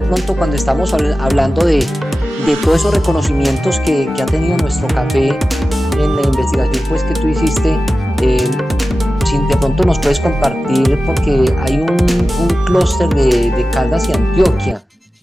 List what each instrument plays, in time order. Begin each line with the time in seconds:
Already playing: 808-style bass G1, clean electric guitar G3 D4, ambient pad G3 G4 A4, grand piano A#4
0.16 clean electric guitar G4, snare, clap, closed hi-hat
0.28 closed hi-hat
0.37 clean electric guitar D4, grand piano C5
0.48 808-style bass A1
0.58 clean electric guitar A#3, grand piano A#4, closed hi-hat
0.78 clean electric guitar A3, grand piano A4
0.89 closed hi-hat
0.99 808-style bass G1, clean electric guitar G3, grand piano G4, kick, closed hi-hat
1.30 808-style bass G2, grand piano A4, kick, closed hi-hat
1.51 808-style bass D2
1.60 808-style bass G1, clean electric guitar D4, grand piano A#4, kick, closed hi-hat
1.81 808-style bass D3, clean electric guitar G4, snare, closed hi-hat, reverse cymbal
1.88 closed hi-hat
1.95 closed hi-hat
2.01 clean electric guitar D4, grand piano C5, cross-stick
2.12 808-style bass G1, kick, closed hi-hat
2.22 clean electric guitar A#3, grand piano A#4
2.43 clean electric guitar A3, grand piano A4
2.63 808-style bass C2, ambient pad C3 G3 D#4, clean electric guitar D#3, grand piano G4, flute C6, kick, closed hi-hat, crash
2.95 808-style bass C2, grand piano A4, kick, closed hi-hat
3.04 flute A5, closed hi-hat
3.15 808-style bass G2
3.25 808-style bass C2, clean electric guitar D#4, grand piano A#4, flute G5, kick
3.45 clean electric guitar D#5, snare, clap, closed hi-hat
3.56 808-style bass C3, closed hi-hat
3.66 clean electric guitar D#4, grand piano C5
3.71 808-style bass C2
3.86 clean electric guitar C4, grand piano A#4, closed hi-hat
4.07 clean electric guitar G3, grand piano A4, flute F#5
4.18 closed hi-hat
4.27 808-style bass C2, clean electric guitar D#3, grand piano G4, flute G5, kick, closed hi-hat
4.48 808-style bass C3
4.59 808-style bass C2, grand piano A4, kick, cross-stick, closed hi-hat
4.69 flute F#5
4.80 808-style bass C3
4.89 808-style bass C3, clean electric guitar D#4, grand piano A#4, flute G5, kick, closed hi-hat
5.10 808-style bass D2, clean electric guitar D#5, closed hi-hat
5.30 clean electric guitar D#4, grand piano C5, cross-stick
5.41 808-style bass C2, kick, closed hi-hat
5.51 clean electric guitar C4, grand piano A#4, snare, clap
5.62 808-style bass C2, kick
5.71 clean electric guitar G3, grand piano A4, flute A5, open hi-hat
5.82 808-style bass D#2
5.92 808-style bass G1, ambient pad G3 G4 A4, clean electric guitar G3, grand piano G4, flute D6, kick, closed hi-hat
6.13 808-style bass D3
6.24 808-style bass D2, grand piano A4, kick, closed hi-hat
6.33 flute A#5, closed hi-hat
6.54 808-style bass G1, clean electric guitar D4, grand piano A#4, flute A5, kick
6.74 clean electric guitar G4, snare, clap, closed hi-hat
6.85 closed hi-hat
6.95 clean electric guitar D4, grand piano C5
7.06 808-style bass A1
7.15 clean electric guitar A#3, grand piano A#4, closed hi-hat
7.36 clean electric guitar A3, grand piano A4, flute G5
7.47 closed hi-hat
7.56 808-style bass G1, clean electric guitar G3, grand piano G4, flute A5, kick, closed hi-hat
7.88 808-style bass G2, grand piano A4, kick, closed hi-hat
7.98 flute G5
8.09 808-style bass D2
8.18 808-style bass G1, clean electric guitar D4, grand piano A#4, flute A5, kick, closed hi-hat
8.38 808-style bass D3, clean electric guitar G4, snare, closed hi-hat
8.46 closed hi-hat
8.52 closed hi-hat
8.59 clean electric guitar D4, grand piano C5, cross-stick
8.70 808-style bass G1, kick, closed hi-hat
8.80 clean electric guitar A#3, grand piano A#4, snare, clap
8.91 808-style bass G1, kick
9.00 clean electric guitar A3, grand piano A4, closed hi-hat
9.21 808-style bass D#1, ambient pad D#3, clean electric guitar D#3, grand piano G4, flute A#5, kick, closed hi-hat
9.52 808-style bass D#1, grand piano A4, kick, closed hi-hat
9.62 flute A5, closed hi-hat
9.73 808-style bass A#1
9.82 808-style bass D#1, clean electric guitar D#4, grand piano A#4, flute G5, kick
10.03 clean electric guitar D#5, snare, clap, closed hi-hat
10.14 808-style bass D#2, closed hi-hat
10.23 clean electric guitar D#4, grand piano C5
10.29 808-style bass D#1
10.44 clean electric guitar A#3, grand piano A#4, closed hi-hat
10.64 clean electric guitar G3, grand piano A4, flute F#5
10.76 closed hi-hat
10.85 808-style bass D#1, clean electric guitar D#3, grand piano G4, flute G5, kick, closed hi-hat
11.06 808-style bass D#2
11.17 808-style bass D#1, grand piano A4, kick, cross-stick, closed hi-hat
11.27 flute F#5
11.37 808-style bass D#2
11.47 808-style bass D#2, clean electric guitar D#4, grand piano A#4, flute G5, kick, closed hi-hat
11.67 808-style bass F#1, clean electric guitar D#5, closed hi-hat
11.88 clean electric guitar D#4, grand piano C5, cross-stick
11.99 808-style bass D#1, kick, closed hi-hat
12.08 clean electric guitar A#3, grand piano A#4, snare, clap
12.19 808-style bass D#1, kick
12.29 clean electric guitar G3, grand piano A4, flute A5, open hi-hat
12.40 808-style bass G1
12.49 808-style bass G1, clean electric guitar G3, grand piano G4, ambient pad A4, flute D6, kick, closed hi-hat
12.70 808-style bass D3
12.81 808-style bass D2, grand piano A4, kick, closed hi-hat
12.91 flute A#5, closed hi-hat
13.11 808-style bass G1, clean electric guitar D4, grand piano A#4, flute A5, kick
13.31 clean electric guitar G4, snare, clap, closed hi-hat
13.43 closed hi-hat
13.52 clean electric guitar D4, grand piano C5
13.63 808-style bass A1
13.73 clean electric guitar A#3, grand piano A#4, closed hi-hat
13.93 clean electric guitar A3, grand piano A4, flute G5
14.04 closed hi-hat
14.14 808-style bass G1, clean electric guitar G3, grand piano G4, flute A5, kick, closed hi-hat
14.45 808-style bass G2, grand piano A4, kick, closed hi-hat
14.55 flute G5
14.66 808-style bass D2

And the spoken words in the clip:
pronto cuando estamos hablando de, todos esos reconocimientos que, ha tenido nuestro café en la investigación pues que tú hiciste, eh, si de pronto nos puedes compartir, porque hay un, clúster de, de, Caldas y Antioquia